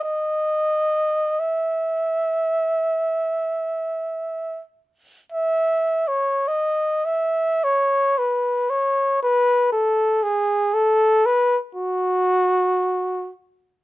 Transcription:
0, 0, Header, 1, 2, 480
1, 0, Start_track
1, 0, Key_signature, 4, "major"
1, 0, Tempo, 1327434
1, 20, Time_signature, 4, 2, 24, 8
1, 980, Tempo, 1229508
1, 1460, Tempo, 1392111
1, 1940, Tempo, 1158301
1, 2900, Tempo, 1065719
1, 3380, Tempo, 1013514
1, 4820, Tempo, 1069519
1, 5752, End_track
2, 0, Start_track
2, 0, Title_t, "Trumpet"
2, 0, Program_c, 0, 56
2, 15, Note_on_c, 0, 75, 56
2, 506, Note_on_c, 0, 76, 45
2, 512, Note_off_c, 0, 75, 0
2, 1704, Note_off_c, 0, 76, 0
2, 1937, Note_on_c, 0, 76, 58
2, 2250, Note_on_c, 0, 73, 51
2, 2256, Note_off_c, 0, 76, 0
2, 2415, Note_on_c, 0, 75, 53
2, 2422, Note_off_c, 0, 73, 0
2, 2654, Note_on_c, 0, 76, 56
2, 2660, Note_off_c, 0, 75, 0
2, 2897, Note_on_c, 0, 73, 65
2, 2904, Note_off_c, 0, 76, 0
2, 3141, Note_on_c, 0, 71, 52
2, 3148, Note_off_c, 0, 73, 0
2, 3373, Note_on_c, 0, 73, 60
2, 3380, Note_off_c, 0, 71, 0
2, 3616, Note_off_c, 0, 73, 0
2, 3624, Note_on_c, 0, 71, 66
2, 3857, Note_off_c, 0, 71, 0
2, 3860, Note_on_c, 0, 69, 54
2, 4098, Note_on_c, 0, 68, 61
2, 4105, Note_off_c, 0, 69, 0
2, 4340, Note_on_c, 0, 69, 71
2, 4347, Note_off_c, 0, 68, 0
2, 4585, Note_on_c, 0, 71, 72
2, 4592, Note_off_c, 0, 69, 0
2, 4737, Note_off_c, 0, 71, 0
2, 4819, Note_on_c, 0, 66, 69
2, 5517, Note_off_c, 0, 66, 0
2, 5752, End_track
0, 0, End_of_file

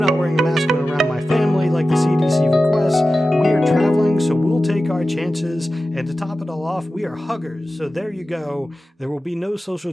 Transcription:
0, 0, Header, 1, 3, 480
1, 0, Start_track
1, 0, Key_signature, 4, "major"
1, 0, Tempo, 612245
1, 1022, Time_signature, 4, 2, 24, 8
1, 7553, End_track
2, 0, Start_track
2, 0, Title_t, "Clean electric guitar"
2, 0, Program_c, 0, 27
2, 65, Note_on_c, 0, 73, 83
2, 145, Note_off_c, 0, 73, 0
2, 305, Note_on_c, 0, 71, 75
2, 444, Note_off_c, 0, 71, 0
2, 444, Note_on_c, 0, 73, 69
2, 502, Note_off_c, 0, 73, 0
2, 545, Note_on_c, 0, 71, 75
2, 625, Note_off_c, 0, 71, 0
2, 785, Note_on_c, 0, 75, 80
2, 865, Note_off_c, 0, 75, 0
2, 7553, End_track
3, 0, Start_track
3, 0, Title_t, "Tine electric piano"
3, 0, Program_c, 1, 4
3, 0, Control_c, 1, 64, 127
3, 0, Note_on_c, 1, 51, 87
3, 0, Note_on_c, 1, 59, 80
3, 0, Note_on_c, 1, 66, 80
3, 0, Note_on_c, 1, 68, 94
3, 394, Note_off_c, 1, 51, 0
3, 397, Note_off_c, 1, 59, 0
3, 401, Note_off_c, 1, 66, 0
3, 404, Note_off_c, 1, 68, 0
3, 1012, Note_on_c, 1, 51, 83
3, 1018, Note_on_c, 1, 59, 77
3, 1025, Note_on_c, 1, 66, 76
3, 1031, Note_on_c, 1, 68, 91
3, 1431, Note_off_c, 1, 51, 0
3, 1434, Note_off_c, 1, 59, 0
3, 1438, Note_off_c, 1, 66, 0
3, 1441, Note_off_c, 1, 68, 0
3, 1492, Note_on_c, 1, 51, 84
3, 1499, Note_on_c, 1, 59, 81
3, 1505, Note_on_c, 1, 66, 78
3, 1511, Note_on_c, 1, 68, 94
3, 1742, Note_on_c, 1, 73, 67
3, 1816, Note_off_c, 1, 73, 0
3, 1822, Note_on_c, 1, 75, 68
3, 1971, Note_off_c, 1, 75, 0
3, 1982, Note_on_c, 1, 75, 76
3, 2131, Note_off_c, 1, 75, 0
3, 2142, Note_on_c, 1, 76, 66
3, 2291, Note_off_c, 1, 76, 0
3, 2302, Note_on_c, 1, 78, 66
3, 2314, Note_off_c, 1, 51, 0
3, 2317, Note_off_c, 1, 59, 0
3, 2321, Note_off_c, 1, 66, 0
3, 2324, Note_off_c, 1, 68, 0
3, 2450, Note_off_c, 1, 78, 0
3, 2462, Note_on_c, 1, 75, 68
3, 2601, Note_on_c, 1, 66, 61
3, 2606, Note_on_c, 1, 61, 52
3, 2685, Note_off_c, 1, 75, 0
3, 2697, Note_off_c, 1, 66, 0
3, 2699, Note_off_c, 1, 61, 0
3, 2702, Note_on_c, 1, 68, 69
3, 2702, Note_on_c, 1, 78, 70
3, 2707, Note_on_c, 1, 63, 60
3, 2834, Note_off_c, 1, 68, 0
3, 2837, Note_off_c, 1, 63, 0
3, 2841, Note_on_c, 1, 71, 63
3, 2846, Note_on_c, 1, 66, 53
3, 2902, Note_on_c, 1, 52, 80
3, 2925, Note_off_c, 1, 78, 0
3, 2928, Note_on_c, 1, 59, 72
3, 2951, Control_c, 1, 64, 0
3, 2954, Note_on_c, 1, 63, 75
3, 2981, Note_on_c, 1, 68, 86
3, 3069, Note_off_c, 1, 71, 0
3, 3071, Note_off_c, 1, 66, 0
3, 3111, Control_c, 1, 64, 127
3, 5987, Note_off_c, 1, 52, 0
3, 6000, Note_off_c, 1, 59, 0
3, 6013, Note_off_c, 1, 63, 0
3, 6026, Note_off_c, 1, 68, 0
3, 6832, Control_c, 1, 64, 0
3, 7553, End_track
0, 0, End_of_file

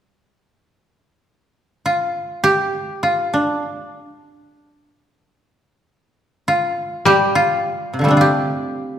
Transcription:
0, 0, Header, 1, 3, 480
1, 0, Start_track
1, 0, Tempo, 1174168
1, 44, Time_signature, 4, 2, 24, 8
1, 1483, Tempo, 1138520
1, 3742, End_track
2, 0, Start_track
2, 0, Title_t, "Koto"
2, 0, Program_c, 0, 107
2, 759, Note_on_c, 0, 65, 57
2, 996, Note_on_c, 0, 67, 81
2, 1237, Note_off_c, 0, 65, 0
2, 1238, Note_on_c, 0, 65, 57
2, 1364, Note_on_c, 0, 62, 53
2, 1840, Note_off_c, 0, 67, 0
2, 2153, Note_off_c, 0, 65, 0
2, 2383, Note_off_c, 0, 62, 0
2, 2685, Note_on_c, 0, 65, 64
2, 2931, Note_on_c, 0, 67, 84
2, 3052, Note_off_c, 0, 65, 0
2, 3054, Note_on_c, 0, 65, 74
2, 3299, Note_on_c, 0, 48, 31
2, 3322, Note_on_c, 0, 50, 29
2, 3331, Note_on_c, 0, 53, 35
2, 3343, Note_on_c, 0, 55, 37
2, 3346, Note_on_c, 0, 57, 38
2, 3362, Note_on_c, 0, 60, 45
2, 3371, Note_on_c, 0, 62, 48
2, 3387, Note_off_c, 0, 50, 0
2, 3396, Note_off_c, 0, 48, 0
2, 3396, Note_off_c, 0, 65, 0
2, 3397, Note_on_c, 0, 65, 45
2, 3413, Note_off_c, 0, 67, 0
2, 3414, Note_on_c, 0, 67, 66
2, 3422, Note_off_c, 0, 55, 0
2, 3440, Note_off_c, 0, 53, 0
2, 3742, Note_off_c, 0, 57, 0
2, 3742, Note_off_c, 0, 60, 0
2, 3742, Note_off_c, 0, 62, 0
2, 3742, Note_off_c, 0, 65, 0
2, 3742, Note_off_c, 0, 67, 0
2, 3742, End_track
3, 0, Start_track
3, 0, Title_t, "Koto"
3, 0, Program_c, 1, 107
3, 0, Note_on_c, 1, 55, 39
3, 312, Note_off_c, 1, 55, 0
3, 2928, Note_on_c, 1, 55, 50
3, 3742, Note_off_c, 1, 55, 0
3, 3742, End_track
0, 0, End_of_file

